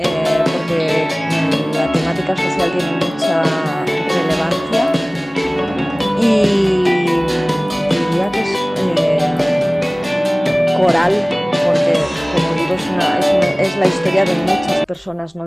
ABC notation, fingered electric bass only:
X:1
M:7/8
L:1/16
Q:1/4=141
K:D
V:1 name="Fingered electric bass" clef=bass
D,,6 D,,2 D,,2 A,,,4 | D,,6 D,, z D,,4 D,,2 | D,,6 D,,2 D,,2 F,,4 | D,,6 D,, z D,,4 D,,2 |
G,,,6 G,,,2 G,,,2 D,,4 | G,,,6 G,,, z G,,,4 B,,,2 | E,,,6 E,,,2 E,,,2 B,,,4 | E,,,6 E,,, z E,,,4 C,,2 |
D,,2 D,,4 D,,2 D,,6 | C,,2 z4 D,,2 D,,4 _E,,2 |]